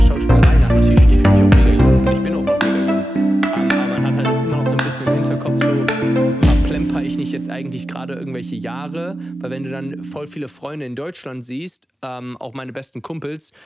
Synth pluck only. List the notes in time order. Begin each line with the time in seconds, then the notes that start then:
0.29 C4 C5
0.70 D4 D5
1.25 D4 D5
1.52 A#3 A#4
1.79 C4 C5
2.07 C4 C5
2.47 D4 D5
2.88 E4 E5
3.43 E4 E5
3.70 D4 D5
4.25 A3 A4
4.66 C4 C5
5.07 D4 D5
5.61 D4 D5
5.88 A3 A4
6.16 C4 C5
6.43 D4